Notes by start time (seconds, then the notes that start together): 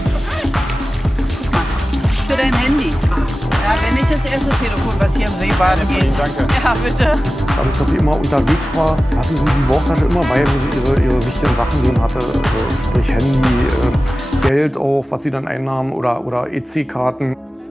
0.06 E1 E2 D4 E4 G4, kick, crash
0.19 closed hi-hat
0.31 E2, open hi-hat
0.44 E1 E2, closed hi-hat, high conga
0.55 D2, kick, clap
0.69 E1, closed hi-hat
0.80 E1, open hi-hat, high conga
0.94 E2, closed hi-hat
1.05 kick
1.19 E1 E2, cross-stick, closed hi-hat, high conga
1.30 E2, open hi-hat
1.43 E1 D2, closed hi-hat
1.54 E1, kick, clap, high conga
1.68 E1 B1
1.79 E2, open hi-hat
1.93 closed hi-hat, high conga
2.04 E1 E2, kick
2.18 E2, clap, closed hi-hat
2.29 D2 E4, open hi-hat
2.43 E1, closed hi-hat, high conga
2.54 E1, kick, clap
2.67 E2, closed hi-hat
2.79 E1, cross-stick, open hi-hat
2.92 E2, closed hi-hat
3.03 E2, kick
3.17 E1 D2, cross-stick, closed hi-hat, high conga
3.28 E1, open hi-hat
3.42 E1, closed hi-hat
3.53 E2, kick, clap, high conga
3.67 B1 E4
3.78 E2, open hi-hat
3.91 E2, closed hi-hat, high conga
4.02 E1 D2, kick
4.16 E1, closed hi-hat
4.27 E1, open hi-hat
4.41 E1 E2, closed hi-hat, high conga
4.52 kick, clap
4.66 E2, closed hi-hat
4.77 E1 E2, open hi-hat, high conga
4.91 D2, closed hi-hat
5.02 E1, kick
5.15 E1, cross-stick, closed hi-hat, high conga
5.27 E2, open hi-hat
5.40 E1, closed hi-hat
5.51 E2, kick, clap, high conga
5.65 B1 E2
5.76 D2, open hi-hat
5.90 E1, closed hi-hat, high conga
6.01 E1, kick
6.15 E2, clap, closed hi-hat
6.26 open hi-hat
6.39 E1 E2, closed hi-hat, high conga
6.50 E2, kick, clap
6.64 D2, closed hi-hat
6.75 E1, cross-stick, open hi-hat
6.89 E1, closed hi-hat
7.00 E2, kick
7.14 E1, cross-stick, closed hi-hat, high conga
7.25 B2, open hi-hat
7.38 E1 G2, closed hi-hat
7.50 kick, clap, high conga
7.63 B1 B2
7.74 E1, open hi-hat
7.88 E2, closed hi-hat, high conga
7.99 E1 E2 B4, kick
8.13 closed hi-hat
8.24 E2, open hi-hat
8.38 E1 E2, closed hi-hat, high conga
8.49 D2, kick, clap
8.62 E1, closed hi-hat
8.73 E1, open hi-hat, high conga
8.87 E2, closed hi-hat
8.98 kick
9.12 E1 E2, cross-stick, closed hi-hat, high conga
9.23 E2, open hi-hat
9.37 E1 D2, closed hi-hat
9.48 E1, kick, clap, high conga
9.62 E1 B1
9.73 E2, open hi-hat
9.86 closed hi-hat, high conga
9.98 E1 E2, kick
10.11 E2, clap, closed hi-hat
10.22 D2 E4, open hi-hat
10.36 E1, closed hi-hat, high conga
10.47 E1, kick, clap
10.61 E2, closed hi-hat
10.72 E1, cross-stick, open hi-hat
10.86 E2, closed hi-hat
10.97 E2, kick
11.10 E1 D2, cross-stick, closed hi-hat, high conga
11.21 E1, open hi-hat
11.35 E1, closed hi-hat
11.46 E2, kick, clap, high conga
11.60 B1
11.71 E2, open hi-hat
11.85 E2, closed hi-hat, high conga
11.96 E1 D2, kick, riser
12.09 E1, closed hi-hat
12.21 E1, open hi-hat
12.34 E1 E2, closed hi-hat, high conga
12.45 kick, clap
12.59 E2, closed hi-hat
12.70 E1 E2, open hi-hat, high conga
12.84 D2, closed hi-hat
12.95 E1, kick
13.09 E1, cross-stick, closed hi-hat, high conga
13.20 E2, open hi-hat
13.33 E1, closed hi-hat
13.45 E2, kick, clap, high conga
13.58 B1 E2
13.70 D2, open hi-hat
13.83 E1, closed hi-hat, high conga
13.94 E1, kick
14.08 E2, clap, closed hi-hat
14.19 open hi-hat
14.33 E1 E2, closed hi-hat, high conga
14.44 E2, kick, clap